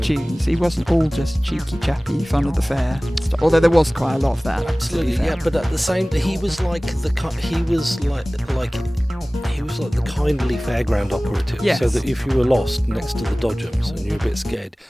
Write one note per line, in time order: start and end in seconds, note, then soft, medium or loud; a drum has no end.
0.05 0.11 A#2 loud
0.05 closed hi-hat soft
0.16 0.33 A#2 medium
0.16 0.31 A#3 medium
0.16 0.31 F4 medium
0.16 0.31 A#4 loud
0.16 open hi-hat loud
0.16 open hi-hat medium
0.16 high woodblock medium
0.16 shaker loud
0.29 closed hi-hat medium
0.29 low conga medium
0.29 shaker medium
0.39 0.47 B2 medium
0.39 kick loud
0.39 closed hi-hat medium
0.39 tambourine medium
0.39 shaker soft
0.53 0.59 A#2 medium
0.53 closed hi-hat soft
0.63 0.81 A#1 medium
0.63 open hi-hat loud
0.63 tambourine medium
0.63 low conga loud
0.63 shaker loud
0.77 0.83 A#2 medium
0.77 closed hi-hat medium
0.77 shaker medium
0.87 0.95 A#2 medium
0.87 kick loud
0.87 snare loud
0.87 clap loud
0.87 closed hi-hat medium
0.87 tambourine loud
0.87 shaker soft
1.00 1.07 A#2 loud
1.00 closed hi-hat soft
1.00 high woodblock medium
1.11 1.28 A#1 medium
1.11 1.19 A#2 medium
1.11 1.26 A#3 medium
1.11 1.26 F4 medium
1.11 1.26 C#5 loud
1.11 open hi-hat loud
1.11 tambourine medium
1.11 shaker loud
1.24 kick medium
1.24 shaker medium
1.35 kick loud
1.35 closed hi-hat medium
1.35 tambourine medium
1.35 shaker soft
1.48 1.61 F3 medium
1.48 high woodblock medium
1.59 1.76 A#1 loud
1.59 1.63 B2 medium
1.59 open hi-hat loud
1.59 tambourine medium
1.59 shaker medium
1.71 1.85 A#3 medium
1.71 1.85 F4 medium
1.71 1.85 A#4 medium
1.71 snare soft
1.71 low conga medium
1.71 shaker medium
1.82 1.90 A#2 medium
1.82 kick loud
1.82 snare loud
1.82 clap loud
1.82 closed hi-hat medium
1.82 tambourine medium
1.82 shaker soft
1.96 2.02 A#2 medium
1.96 closed hi-hat soft
2.06 2.11 G#2 medium
2.06 2.24 A#2 medium
2.06 2.99 A#3 medium
2.06 2.99 F4 medium
2.06 2.99 A#4 medium
2.06 open hi-hat loud
2.06 tambourine medium
2.06 high woodblock medium
2.06 shaker medium
2.19 snare soft
2.19 closed hi-hat medium
2.19 low conga medium
2.19 shaker medium
2.30 2.45 A#2 loud
2.30 kick loud
2.30 closed hi-hat medium
2.30 tambourine medium
2.30 shaker soft
2.43 2.56 F3 medium
2.43 closed hi-hat soft
2.43 low conga loud
2.54 2.71 A#1 loud
2.54 2.69 G#2 medium
2.54 kick medium
2.54 open hi-hat loud
2.54 tambourine medium
2.54 shaker loud
2.67 2.80 F3 medium
2.67 snare soft
2.67 closed hi-hat medium
2.67 shaker medium
2.77 2.82 A#2 medium
2.77 kick loud
2.77 snare loud
2.77 clap loud
2.77 closed hi-hat medium
2.77 tambourine medium
2.77 shaker soft
2.91 2.97 A#2 medium
2.91 closed hi-hat soft
2.91 low conga loud
3.02 3.19 A#1 medium
3.02 3.09 A#2 medium
3.02 3.25 A#3 medium
3.02 3.25 F4 medium
3.02 3.25 G#4 loud
3.02 open hi-hat loud
3.02 tambourine medium
3.02 shaker loud
3.15 kick medium
3.15 closed hi-hat soft
3.15 shaker medium
3.25 kick loud
3.25 closed hi-hat medium
3.25 tambourine medium
3.25 shaker soft
3.38 3.45 A#2 medium
3.38 snare medium
3.38 high woodblock medium
3.49 3.67 A#1 loud
3.49 3.57 A#2 medium
3.49 3.67 G#4 loud
3.49 open hi-hat loud
3.49 tambourine medium
3.49 shaker loud
3.62 3.68 A#2 medium
3.62 3.76 A#3 medium
3.62 3.76 F4 medium
3.62 3.76 A#4 medium
3.62 low conga loud
3.62 shaker medium
3.73 kick loud
3.73 snare loud
3.73 clap loud
3.73 closed hi-hat medium
3.73 tambourine medium
3.73 shaker soft
3.86 3.92 A#2 loud
3.86 closed hi-hat soft
3.96 4.14 A#2 medium
3.96 4.12 A#3 medium
3.96 4.12 F4 medium
3.96 4.12 A#4 loud
3.96 open hi-hat medium
3.96 high woodblock medium
3.96 shaker loud
4.10 closed hi-hat medium
4.10 low conga medium
4.10 shaker soft
4.20 4.28 B2 medium
4.20 kick loud
4.20 closed hi-hat medium
4.20 tambourine loud
4.20 shaker soft
4.34 4.40 A#2 medium
4.34 closed hi-hat soft
4.45 4.62 A#1 medium
4.45 open hi-hat loud
4.45 tambourine medium
4.45 low conga loud
4.45 shaker loud
4.58 4.64 A#2 medium
4.58 4.74 A#4 medium
4.58 closed hi-hat medium
4.58 shaker medium
4.68 4.76 A#2 medium
4.68 kick loud
4.68 snare loud
4.68 clap loud
4.68 closed hi-hat medium
4.68 tambourine medium
4.68 shaker soft
4.82 4.88 A#2 loud
4.82 closed hi-hat soft
4.82 high woodblock medium
4.92 5.09 A#1 medium
4.92 5.00 A#2 medium
4.92 5.07 A#3 medium
4.92 5.07 F4 medium
4.92 5.07 C#5 loud
4.92 open hi-hat loud
4.92 tambourine medium
4.92 shaker loud
5.05 kick medium
5.05 shaker medium
5.16 kick loud
5.16 closed hi-hat medium
5.16 tambourine medium
5.16 shaker soft
5.29 5.42 F3 medium
5.29 high woodblock medium
5.40 5.57 A#1 loud
5.40 5.44 B2 medium
5.40 open hi-hat loud
5.40 tambourine medium
5.40 shaker loud
5.53 5.66 A#3 medium
5.53 5.66 F4 medium
5.53 5.66 A#4 medium
5.53 snare soft
5.53 low conga loud
5.53 shaker medium
5.64 5.71 A#2 medium
5.64 kick loud
5.64 snare loud
5.64 clap loud
5.64 closed hi-hat medium
5.64 tambourine medium
5.64 shaker soft
5.77 5.83 A#2 medium
5.77 closed hi-hat soft
5.87 5.92 G#2 medium
5.87 6.05 A#2 medium
5.87 6.80 A#3 medium
5.87 6.80 F4 medium
5.87 6.80 A#4 medium
5.87 6.05 C#5 loud
5.87 open hi-hat medium
5.87 tambourine medium
5.87 high woodblock medium
5.87 shaker medium
6.00 snare soft
6.00 closed hi-hat medium
6.00 shaker soft
6.11 6.26 A#2 loud
6.11 6.20 A#4 medium
6.11 kick loud
6.11 closed hi-hat medium
6.11 tambourine medium
6.11 shaker soft
6.24 6.37 F3 medium
6.24 6.31 A#4 medium
6.24 low conga loud
6.35 6.52 A#1 medium
6.35 6.40 C#3 loud
6.35 open hi-hat loud
6.35 tambourine medium
6.35 shaker medium
6.48 6.54 D#3 loud
6.48 snare soft
6.48 closed hi-hat medium
6.48 shaker medium
6.59 6.66 A#2 medium
6.59 kick loud
6.59 snare loud
6.59 clap loud
6.59 closed hi-hat medium
6.59 tambourine medium
6.59 shaker soft
6.72 closed hi-hat soft
6.72 low conga loud
6.83 7.00 A#1 loud
6.83 6.87 G#2 medium
6.83 7.06 A#3 medium
6.83 7.06 F4 medium
6.83 7.06 G#4 loud
6.83 open hi-hat medium
6.83 tambourine medium
6.83 shaker medium
6.96 kick medium
6.96 closed hi-hat soft
6.96 shaker soft
7.06 kick loud
7.06 closed hi-hat medium
7.06 tambourine medium
7.06 shaker soft
7.20 7.26 A#2 medium
7.20 snare medium
7.20 high woodblock medium
7.30 7.48 A#1 loud
7.30 7.38 A#2 medium
7.30 open hi-hat loud
7.30 tambourine medium
7.30 shaker medium
7.43 7.49 A#2 medium
7.43 7.57 A#3 medium
7.43 7.57 F4 medium
7.43 7.57 A#4 medium
7.43 low conga loud
7.43 shaker medium
7.54 kick loud
7.54 snare loud
7.54 clap loud
7.54 closed hi-hat medium
7.54 tambourine medium
7.54 shaker soft
7.67 7.73 A#2 loud
7.67 closed hi-hat soft
7.78 7.95 A#2 medium
7.78 7.93 A#3 medium
7.78 7.93 F4 medium
7.78 7.93 A#4 loud
7.78 open hi-hat medium
7.78 high woodblock medium
7.78 shaker loud
7.91 closed hi-hat medium
7.91 low conga medium
7.91 shaker soft
8.02 8.09 B2 medium
8.02 kick loud
8.02 closed hi-hat medium
8.02 tambourine medium
8.02 shaker soft
8.15 8.21 A#2 medium
8.15 closed hi-hat soft
8.26 8.43 A#1 medium
8.26 open hi-hat loud
8.26 tambourine medium
8.26 low conga loud
8.26 shaker medium
8.39 8.45 A#2 medium
8.39 closed hi-hat medium
8.39 shaker soft
8.49 8.57 A#2 medium
8.49 kick loud
8.49 snare loud
8.49 clap loud
8.49 closed hi-hat medium
8.49 tambourine medium
8.49 shaker soft
8.62 8.68 A#2 loud
8.62 closed hi-hat soft
8.62 high woodblock medium
8.73 8.90 A#1 medium
8.73 8.80 A#2 medium
8.73 8.88 A#3 medium
8.73 8.88 F4 medium
8.73 8.88 C#5 loud
8.73 open hi-hat medium
8.73 tambourine medium
8.73 shaker medium
8.86 kick medium
8.86 shaker medium
8.97 kick loud
8.97 closed hi-hat medium
8.97 tambourine medium
8.97 shaker soft
9.10 9.23 F3 medium
9.10 closed hi-hat soft
9.10 high woodblock medium
9.21 9.38 A#1 loud
9.21 9.25 B2 medium
9.21 open hi-hat loud
9.21 tambourine medium
9.21 shaker loud
9.34 9.47 A#3 medium
9.34 9.47 F4 medium
9.34 9.47 A#4 medium
9.34 snare medium
9.34 closed hi-hat soft
9.34 low conga medium
9.34 shaker medium
9.44 9.52 A#2 medium
9.44 kick loud
9.44 snare loud
9.44 clap loud
9.44 closed hi-hat medium
9.44 tambourine loud
9.44 shaker soft
9.58 9.64 A#2 medium
9.58 closed hi-hat soft
9.69 9.73 G#2 medium
9.69 9.86 A#2 medium
9.69 10.38 A#3 medium
9.69 10.38 F4 medium
9.69 10.38 A#4 medium
9.69 open hi-hat medium
9.69 tambourine medium
9.69 high woodblock medium
9.69 shaker loud
9.81 closed hi-hat medium
9.81 closed hi-hat soft
9.81 low conga medium
9.81 shaker medium
9.92 10.07 A#2 loud
9.92 kick loud
9.92 closed hi-hat medium
9.92 tambourine medium
9.92 shaker soft
10.05 10.11 F3 medium
10.05 low conga medium
10.16 10.33 A#1 medium
10.16 10.31 F3 medium
10.16 kick medium
10.16 open hi-hat loud
10.16 tambourine medium
10.16 shaker loud
10.29 10.33 A#3 medium
10.29 snare soft
10.29 closed hi-hat medium
10.29 shaker medium
10.39 10.51 A#3 medium
10.39 10.47 A#3 loud
10.39 10.51 F4 medium
10.39 10.51 G#4 medium
10.39 kick loud
10.39 snare loud
10.39 clap loud
10.39 closed hi-hat medium
10.39 tambourine medium
10.39 shaker soft
10.46 snare medium
10.46 tambourine medium
10.53 10.75 A#3 loud
10.53 10.75 F4 medium
10.53 10.75 D#5 loud
10.53 snare medium
10.53 closed hi-hat soft
10.53 tambourine medium
10.53 low conga medium
10.58 snare loud
10.58 tambourine medium
10.64 10.81 A#1 medium
10.64 10.68 A#3 medium
10.64 open hi-hat medium
10.64 tambourine medium
10.64 shaker medium
10.77 kick medium
10.77 closed hi-hat soft
10.77 shaker medium
10.87 kick loud
10.87 closed hi-hat medium
10.87 crash medium
10.87 tambourine medium
10.87 shaker soft
11.01 11.07 A#2 medium
11.01 snare medium
11.01 high woodblock medium
11.11 11.28 A#1 loud
11.11 11.19 A#2 medium
11.11 11.29 G#4 loud
11.11 open hi-hat loud
11.11 tambourine medium
11.11 shaker medium
11.24 11.30 A#2 medium
11.24 11.38 A#3 medium
11.24 11.38 F4 medium
11.24 11.38 A#4 medium
11.24 low conga medium
11.24 shaker medium
11.35 kick loud
11.35 snare loud
11.35 clap loud
11.35 closed hi-hat medium
11.35 tambourine medium
11.35 shaker soft
11.48 11.54 A#2 loud
11.48 closed hi-hat soft
11.59 11.76 A#2 medium
11.59 11.74 A#3 medium
11.59 11.74 F4 medium
11.59 11.74 A#4 loud
11.59 open hi-hat medium
11.59 open hi-hat loud
11.59 high woodblock medium
11.59 shaker loud
11.72 closed hi-hat medium
11.72 low conga medium
11.72 shaker medium
11.83 11.90 B2 medium
11.83 kick loud
11.83 closed hi-hat medium
11.83 tambourine loud
11.83 shaker soft
11.96 12.02 A#2 medium
11.96 closed hi-hat soft
12.07 12.24 A#1 medium
12.07 open hi-hat loud
12.07 tambourine medium
12.07 low conga loud
12.07 shaker medium
12.19 12.26 A#2 medium
12.19 closed hi-hat medium
12.19 shaker medium
12.30 12.38 A#2 medium
12.30 kick loud
12.30 snare loud
12.30 clap loud
12.30 closed hi-hat medium
12.30 tambourine medium
12.30 shaker soft
12.43 12.49 A#2 loud
12.43 closed hi-hat soft
12.43 high woodblock medium
12.54 12.71 A#1 medium
12.54 12.61 A#2 medium
12.54 12.69 A#3 loud
12.54 12.69 F4 medium
12.54 12.72 G#4 medium
12.54 12.69 C#5 loud
12.54 open hi-hat medium
12.54 tambourine medium
12.54 shaker medium
12.67 kick medium
12.67 shaker medium
12.78 kick loud
12.78 closed hi-hat medium
12.78 tambourine medium
12.78 shaker soft
12.91 13.03 F3 medium
12.91 high woodblock medium
13.02 13.19 A#1 loud
13.02 13.06 B2 medium
13.02 13.39 G#4 loud
13.02 open hi-hat loud
13.02 tambourine medium
13.02 shaker medium
13.14 13.28 A#3 medium
13.14 13.28 F4 medium
13.14 13.28 A#4 medium
13.14 snare soft
13.14 low conga medium
13.14 shaker medium
13.25 13.33 A#2 medium
13.25 kick loud
13.25 snare loud
13.25 clap loud
13.25 closed hi-hat medium
13.25 tambourine loud
13.25 shaker soft
13.39 13.45 A#2 medium
13.39 closed hi-hat soft
13.49 13.54 G#2 medium
13.49 13.67 A#2 medium
13.49 14.42 A#3 medium
13.49 14.42 F4 medium
13.49 14.42 A#4 medium
13.49 open hi-hat loud
13.49 tambourine medium
13.49 high woodblock medium
13.49 shaker loud
13.62 snare soft
13.62 closed hi-hat medium
13.62 shaker medium
13.73 13.88 A#2 loud
13.73 kick loud
13.73 closed hi-hat medium
13.73 tambourine medium
13.73 shaker soft
13.86 13.99 F3 medium
13.86 low conga medium
13.97 14.14 A#1 medium
13.97 14.01 C#3 loud
13.97 open hi-hat loud
13.97 tambourine medium
13.97 shaker loud
14.10 14.16 D#3 loud
14.10 snare soft
14.10 closed hi-hat medium
14.10 shaker medium
14.20 14.28 A#2 medium
14.20 kick loud
14.20 snare loud
14.20 clap loud
14.20 closed hi-hat medium
14.20 tambourine medium
14.20 shaker soft
14.34 closed hi-hat soft
14.34 low conga medium
14.45 14.54 A#1 medium
14.45 14.49 G#2 medium
14.45 14.54 A#3 medium
14.45 14.54 F4 medium
14.45 14.54 G#4 loud
14.45 open hi-hat medium
14.45 tambourine medium
14.45 shaker loud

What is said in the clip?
tunes. He wasn't all just cheeky, chappy, fun of the fair stuff, although there was quite a lot of that. Absolutely, yeah. But at the same, he was like the he was like like he was like the kindly fairground operative. So that if you were lost next to the Dodgems and you were a bit scared,